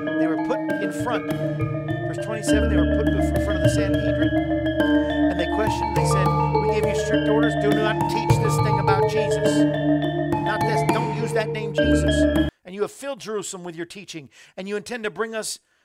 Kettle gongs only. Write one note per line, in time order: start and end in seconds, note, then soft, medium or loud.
0.00 0.65 D#3 medium
0.08 0.68 D#4 medium
0.69 0.77 D#4 soft
1.30 3.02 D3 soft
1.89 1.97 D#4 soft
2.47 4.18 D4 medium
2.53 5.95 D2 medium
3.06 3.14 D#4 soft
4.23 4.31 D#4 soft
4.80 6.50 D4 medium
5.38 5.46 D#4 soft
5.96 7.67 D3 medium
6.55 6.63 D#4 soft
7.13 8.83 D4 medium
7.71 7.79 D#4 soft
8.30 10.00 D3 medium
8.88 8.96 D#4 soft
9.45 11.16 D4 medium
10.05 10.13 D#4 soft
10.63 12.33 D3 medium
11.21 11.29 D#4 soft
11.78 12.49 D4 medium
11.83 12.49 D2 medium
12.38 12.46 D#4 soft